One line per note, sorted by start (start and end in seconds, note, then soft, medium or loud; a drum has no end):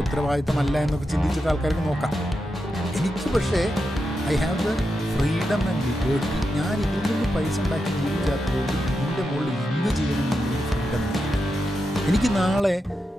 0.06 0.25 D1 medium
0.06 0.26 D2 medium
0.06 kick medium
0.06 open hi-hat soft
0.27 0.46 D1 medium
0.27 0.43 D2 medium
0.47 0.67 C2 medium
0.47 0.67 C3 loud
0.47 snare loud
0.47 open hi-hat soft
0.68 0.87 C2 medium
0.68 0.88 C3 loud
0.68 kick medium
0.88 1.08 D1 medium
0.88 1.05 D2 medium
0.88 kick medium
0.88 open hi-hat soft
1.09 1.28 F1 medium
1.09 1.29 F2 medium
1.29 snare loud
1.29 open hi-hat soft
1.50 1.69 C2 medium
1.50 1.70 C3 medium
1.50 kick medium
1.70 1.89 F1 medium
1.70 1.90 F2 loud
1.70 kick medium
1.70 open hi-hat soft
1.91 2.11 D1 medium
1.91 2.11 D2 medium
2.11 2.31 F1 medium
2.11 2.32 F2 loud
2.11 snare loud
2.11 open hi-hat soft
2.32 2.70 G#1 medium
2.32 2.72 G#2 medium
2.32 kick medium
2.54 snare medium
2.73 2.93 F1 medium
2.73 2.93 F2 medium
2.73 snare medium
2.84 snare medium
2.93 3.32 G#1 medium
2.93 3.33 G#2 medium
2.93 snare medium
3.16 snare medium
3.26 snare medium
3.34 3.51 C2 medium
3.34 3.54 C3 medium
3.34 3.54 G3 loud
3.34 3.54 C4 loud
3.34 kick medium
3.34 crash medium
3.55 3.71 C2 loud
3.55 3.74 C3 medium
3.55 3.74 G3 medium
3.55 3.75 C4 medium
3.55 kick medium
3.55 open hi-hat medium
3.75 3.92 C#2 medium
3.75 3.95 C3 medium
3.75 3.95 G3 medium
3.75 3.95 C4 medium
3.75 snare loud
3.75 open hi-hat medium
3.95 4.12 D1 medium
3.95 4.15 D2 medium
3.95 4.16 A2 loud
3.95 4.16 D3 loud
3.95 kick loud
3.95 open hi-hat soft
4.16 4.33 D1 medium
4.16 4.35 D2 medium
4.16 4.35 A2 loud
4.16 4.36 D3 loud
4.16 open hi-hat medium
4.36 4.56 D2 medium
4.36 4.53 D2 loud
4.36 4.57 A2 medium
4.36 4.57 D3 loud
4.36 kick medium
4.36 open hi-hat soft
4.58 4.74 D1 medium
4.58 4.77 D2 medium
4.58 4.77 A2 medium
4.58 4.78 D3 medium
4.58 snare loud
4.58 open hi-hat medium
4.79 4.95 A1 medium
4.79 4.98 A2 loud
4.79 4.98 E3 loud
4.79 4.99 A3 loud
4.79 kick medium
4.79 open hi-hat medium
4.99 5.15 A1 loud
4.99 5.18 A2 medium
4.99 5.19 E3 loud
4.99 5.19 A3 loud
4.99 open hi-hat medium
5.20 5.36 A1 medium
5.20 5.39 A2 medium
5.20 5.40 E3 medium
5.20 5.40 A3 loud
5.20 kick medium
5.20 open hi-hat medium
5.40 5.56 A1 medium
5.40 5.59 A2 medium
5.40 5.60 E3 medium
5.40 5.60 A3 medium
5.40 snare loud
5.40 open hi-hat medium
5.61 5.76 A1 medium
5.61 5.80 A2 medium
5.61 5.80 E3 medium
5.61 5.80 A3 medium
5.61 kick medium
5.61 open hi-hat medium
5.81 6.13 D1 medium
5.81 6.00 D2 loud
5.81 6.01 A2 loud
5.81 6.01 D3 loud
5.81 open hi-hat medium
6.01 6.21 D2 medium
6.01 6.21 A2 medium
6.01 6.22 D3 loud
6.01 kick medium
6.01 open hi-hat medium
6.22 6.38 D1 medium
6.22 6.41 D2 medium
6.22 6.42 A2 medium
6.22 6.41 D3 medium
6.22 snare loud
6.22 open hi-hat medium
6.42 6.58 G1 medium
6.42 6.61 G2 loud
6.42 6.62 D3 medium
6.42 6.63 G3 loud
6.42 kick loud
6.42 open hi-hat soft
6.63 6.79 G1 medium
6.63 6.82 G2 medium
6.63 6.82 D3 loud
6.63 6.83 G3 loud
6.63 open hi-hat medium
6.83 6.99 G1 medium
6.83 7.02 G2 medium
6.83 7.02 D3 medium
6.83 7.03 G3 medium
6.83 kick medium
6.83 open hi-hat medium
7.03 7.23 G2 medium
7.03 7.20 G2 loud
7.03 7.23 D3 medium
7.03 7.24 G3 medium
7.03 snare loud
7.03 open hi-hat medium
7.24 7.40 G1 medium
7.24 7.43 G2 medium
7.24 7.44 D3 medium
7.24 7.44 G3 medium
7.24 kick medium
7.24 open hi-hat soft
7.45 7.61 G1 loud
7.45 7.64 G2 loud
7.45 7.64 D3 loud
7.45 7.64 G3 loud
7.45 open hi-hat medium
7.65 7.81 G2 medium
7.65 7.83 G2 medium
7.65 7.84 D3 medium
7.65 7.85 G3 loud
7.65 kick medium
7.65 open hi-hat medium
7.85 8.03 G1 medium
7.85 8.04 G2 medium
7.85 8.04 D3 loud
7.85 8.04 G3 loud
7.85 snare loud
7.85 open hi-hat medium
8.05 8.23 G1 medium
8.05 8.25 G2 medium
8.05 8.25 D3 medium
8.05 8.25 G3 loud
8.05 open hi-hat medium
8.26 8.43 C2 medium
8.26 8.45 C3 medium
8.26 8.46 G3 loud
8.26 8.46 C4 loud
8.26 kick loud
8.26 open hi-hat medium
8.46 8.63 C2 loud
8.46 8.65 C3 medium
8.46 8.65 G3 loud
8.46 8.66 C4 medium
8.46 kick loud
8.46 open hi-hat medium
8.67 8.84 C2 loud
8.67 8.85 C3 medium
8.67 8.86 G3 medium
8.67 8.86 C4 medium
8.67 snare loud
8.67 open hi-hat medium
8.87 9.04 C2 medium
8.87 9.07 C3 loud
8.87 9.07 G3 medium
8.87 9.07 C4 medium
8.87 kick medium
8.87 open hi-hat medium
9.08 9.27 C3 loud
9.08 9.28 G3 loud
9.08 9.28 C4 loud
9.29 9.48 C3 medium
9.29 9.48 G3 loud
9.29 9.49 C4 loud
9.49 9.69 C3 medium
9.49 9.69 G3 loud
9.49 9.69 C4 loud
9.70 9.89 C3 medium
9.70 9.90 G3 loud
9.70 9.90 C4 medium
9.89 10.19 D1 medium
9.89 10.50 D2 medium
9.89 10.50 A2 loud
9.89 10.50 D3 loud
9.89 kick loud
9.89 crash medium
10.11 snare soft
10.11 open hi-hat medium
10.31 10.46 D1 medium
10.31 snare loud
10.31 open hi-hat medium
10.51 10.67 D1 medium
10.51 11.12 D2 medium
10.51 11.12 A2 medium
10.51 11.12 D3 medium
10.51 open hi-hat medium
10.72 10.87 C2 medium
10.72 kick loud
10.72 open hi-hat medium
10.93 11.07 D1 loud
10.93 open hi-hat medium
11.13 11.28 D1 medium
11.13 11.33 D2 medium
11.13 11.33 A2 medium
11.13 11.33 D3 loud
11.13 snare loud
11.13 open hi-hat medium
11.33 11.48 G1 loud
11.33 11.94 G2 medium
11.33 11.94 D3 loud
11.33 11.95 G3 loud
11.33 kick loud
11.33 open hi-hat medium
11.53 11.83 G1 loud
11.53 open hi-hat medium
11.66 snare soft
11.75 snare soft
11.75 open hi-hat medium
11.95 12.09 G1 loud
11.95 12.14 G2 medium
11.95 12.15 D3 medium
11.95 12.15 G3 loud
11.95 snare loud
11.95 open hi-hat medium
12.15 12.30 C2 medium
12.15 12.60 C3 loud
12.15 12.60 G3 loud
12.15 12.60 C4 loud
12.15 kick loud
12.15 crash medium
12.36 12.51 A1 loud
12.56 12.60 C2 loud